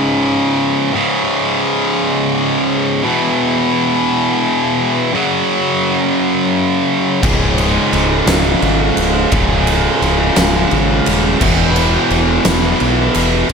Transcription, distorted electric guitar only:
0.00 0.91 C#2 medium
0.00 0.92 G#2 medium
0.00 0.93 C#3 loud
0.93 3.01 C#2 loud
0.93 3.02 G#2 loud
0.93 3.03 C#3 loud
3.03 5.11 E2 medium
3.03 5.12 B2 loud
3.03 5.12 E3 loud
5.13 7.20 F#2 medium
5.13 7.21 C#3 medium
5.13 7.22 F#3 loud
7.22 9.29 C#2 medium
7.22 9.30 G#2 loud
7.22 9.31 C#3 loud
9.32 11.39 C#2 medium
9.32 11.40 G#2 medium
9.32 11.40 C#3 loud
11.40 13.48 E2 medium
11.40 13.49 B2 loud
11.40 13.49 E3 loud
13.50 13.53 F#2 medium

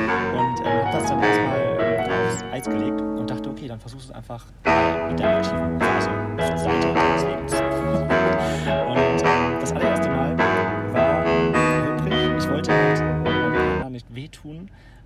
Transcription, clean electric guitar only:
0.65 0.78 E4 medium
0.65 0.78 A#4 loud
0.65 0.79 C#5 medium
1.79 1.92 E4 medium
1.79 1.92 A#4 medium
1.79 1.93 C#5 medium
5.23 5.36 G#4 medium
5.23 5.37 B4 medium
5.23 5.37 E5 loud
6.38 6.51 G#4 medium
6.38 6.51 B4 medium
6.38 6.51 E5 medium
7.52 7.65 G#4 medium
7.52 7.65 C#5 medium
7.52 7.66 E5 medium
8.66 8.80 G#4 medium
8.66 8.80 C#5 medium
8.66 8.80 E5 medium
8.95 9.06 G#4 medium
8.95 9.06 C#5 medium
8.95 9.06 E5 medium
9.81 9.94 G#4 medium
9.81 9.95 B4 medium
9.81 9.95 E5 medium
10.96 11.09 G#4 medium
10.96 11.09 B4 medium
10.96 11.10 E5 medium
12.10 12.24 F#4 medium
12.10 12.24 B4 loud
12.10 12.24 D#5 loud
13.25 13.38 F#4 medium
13.25 13.39 B4 medium
13.25 13.39 D#5 medium
13.53 13.64 F#4 medium
13.53 13.64 B4 medium
13.53 13.65 D#5 medium

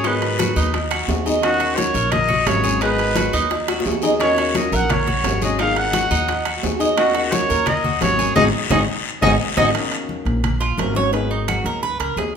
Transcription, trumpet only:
0.07 0.75 B4 loud
1.43 1.78 F#4 loud
1.77 2.13 C#5 loud
2.11 2.49 D#5 loud
2.47 2.82 C#5 loud
2.83 3.48 B4 loud
4.21 4.53 C#5 loud
4.56 4.76 D#5 medium
4.75 4.93 F#5 loud
4.92 5.43 C#5 medium
5.44 5.59 D#5 medium
5.61 5.79 F5 loud
5.78 6.46 F#5 loud
6.97 7.34 F#4 loud
7.32 7.69 C#5 loud
7.68 8.02 D#5 loud
8.03 8.34 C#5 loud
8.36 8.44 D#5 loud
8.71 8.79 D#5 medium
9.22 9.31 D#5 loud
9.57 9.66 D#5 loud

